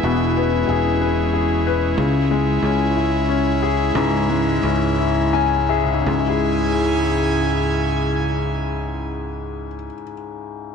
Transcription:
0.00 0.64 E1 loud
0.00 1.99 E3 medium
0.00 6.03 G#3 medium
0.00 0.37 B3 medium
0.00 1.94 E4 medium
0.00 0.68 G#4 medium
0.00 1.01 B4 medium
0.04 1.94 B2 medium
0.04 6.03 C#4 medium
0.37 1.62 B3 medium
0.68 1.94 E1 medium
0.68 1.32 G#4 medium
1.01 1.65 B4 medium
1.33 1.96 G#4 medium
1.67 1.97 B4 medium
1.98 2.58 C#2 loud
1.98 3.91 C#3 medium
1.98 6.03 E4 loud
2.31 3.58 G#3 medium
2.62 3.91 C#2 loud
2.62 3.27 C#4 medium
2.96 4.25 E4 medium
3.29 4.59 C#4 medium
3.63 4.95 G#4 medium
3.95 4.59 C#2 loud
3.95 5.92 G#2 medium
4.30 5.66 G#3 medium
4.63 6.02 C#2 loud
4.63 5.32 C#4 medium
4.98 6.03 E4 medium
5.33 6.04 C#4 medium
5.33 5.67 G#5 medium
5.69 6.05 G#4 medium
5.69 6.04 E5 medium
5.84 9.67 C#2 soft
5.93 9.76 G#2 medium
6.02 9.84 C#3 soft
6.06 9.89 C#2 loud
6.06 9.90 C#3 medium
6.06 9.90 C#4 medium
6.06 9.90 E4 medium
6.06 9.90 G#4 medium
6.06 9.90 G#5 medium
6.11 9.94 G#3 soft
6.20 10.02 E4 medium
6.29 10.12 G#4 medium

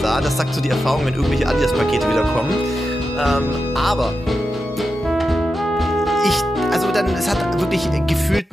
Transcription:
0.00 0.16 F1 medium
0.00 0.18 F3 medium
0.00 0.67 A3 medium
0.00 1.17 A3 medium
0.00 0.67 D#4 medium
0.00 0.67 G4 medium
0.00 1.18 F5 medium
0.00 1.18 G5 medium
0.00 1.19 D#6 medium
0.20 0.92 C2 medium
0.20 1.19 C3 medium
0.20 kick medium
0.20 cross-stick medium
0.20 snare soft
0.46 snare soft
0.71 1.04 A3 medium
0.71 1.04 D#4 medium
0.71 1.04 G4 medium
0.71 cross-stick medium
0.71 snare soft
0.96 1.20 F1 medium
0.96 kick soft
0.96 snare soft
1.20 1.69 E1 loud
1.20 2.21 E3 medium
1.20 1.55 B3 medium
1.20 1.55 D#4 medium
1.20 1.55 G#4 medium
1.20 4.23 B4 medium
1.20 5.23 G#5 medium
1.20 4.23 D#6 medium
1.20 4.22 E6 medium
1.20 kick medium
1.20 snare soft
1.47 1.79 B4 medium
1.47 snare soft
1.72 2.19 E1 medium
1.72 2.23 B3 medium
1.72 2.23 D#4 medium
1.72 2.23 G#4 medium
1.72 cross-stick medium
1.72 snare soft
1.78 2.00 G#4 medium
1.98 2.46 D#4 medium
1.98 kick soft
1.98 snare soft
2.23 2.96 B1 medium
2.23 3.23 B2 medium
2.23 kick medium
2.23 snare soft
2.48 3.21 B3 medium
2.48 3.21 D#4 medium
2.48 3.21 G#4 medium
2.48 cross-stick medium
2.48 snare soft
2.75 snare soft
3.00 3.23 E1 medium
3.00 kick soft
3.00 snare soft
3.25 3.72 E1 loud
3.25 4.24 E3 medium
3.25 4.22 B3 medium
3.25 4.22 D#4 medium
3.25 4.23 G#4 medium
3.25 kick medium
3.25 cross-stick medium
3.25 snare soft
3.51 snare soft
3.76 4.23 A1 loud
3.76 snare soft
4.01 kick soft
4.01 snare soft
4.26 4.99 B1 medium
4.26 5.25 B2 medium
4.26 4.73 A3 medium
4.26 4.73 D#4 medium
4.26 4.73 G#4 medium
4.26 5.28 D#5 medium
4.26 5.27 C#6 medium
4.26 kick medium
4.26 cross-stick medium
4.26 snare soft
4.52 snare soft
4.77 5.11 A3 medium
4.77 5.12 D#4 medium
4.77 5.12 G#4 medium
4.77 cross-stick medium
4.77 snare soft
5.03 5.27 D#2 medium
5.03 5.57 E4 loud
5.03 kick soft
5.20 floor tom medium
5.28 5.76 E2 loud
5.28 6.27 E3 medium
5.28 5.75 B3 medium
5.28 5.75 D#4 medium
5.28 5.75 G#4 medium
5.28 kick medium
5.28 snare soft
5.53 6.05 G#4 loud
5.53 snare soft
5.79 6.26 E2 medium
5.79 6.30 B3 medium
5.79 6.30 D#4 medium
5.79 6.30 G#4 medium
5.79 cross-stick soft
5.79 snare soft
6.05 6.59 G#4 loud
6.05 kick soft
6.05 snare soft
6.30 7.02 B1 medium
6.30 7.29 B2 medium
6.30 kick medium
6.30 snare soft
6.55 7.27 B3 medium
6.55 7.27 D#4 medium
6.55 7.10 F#4 medium
6.55 7.27 G#4 medium
6.55 cross-stick medium
6.55 snare soft
6.82 snare soft
7.06 7.30 E2 medium
7.06 7.32 F4 medium
7.06 kick soft
7.06 snare soft
7.31 7.79 B1 loud
7.31 8.30 B2 medium
7.31 8.00 F3 medium
7.31 8.00 A3 medium
7.31 8.00 D4 medium
7.31 7.61 F4 medium
7.31 kick medium
7.31 cross-stick medium
7.31 snare soft
7.57 8.39 E4 medium
7.57 snare soft
7.82 8.30 D2 medium
7.82 snare soft
8.07 kick soft
8.07 snare soft
8.32 8.39 E2 medium
8.32 8.39 E3 medium
8.32 8.39 B3 medium
8.32 8.39 D4 medium
8.32 8.39 G#4 medium
8.32 kick medium
8.32 cross-stick medium
8.32 snare soft

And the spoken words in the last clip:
da. Das sagt so die Erfahrung, wenn irgendwelche Adidas-Pakete wieder kommen. Ähm, aber ich, also dann, es hat wirklich gefühlt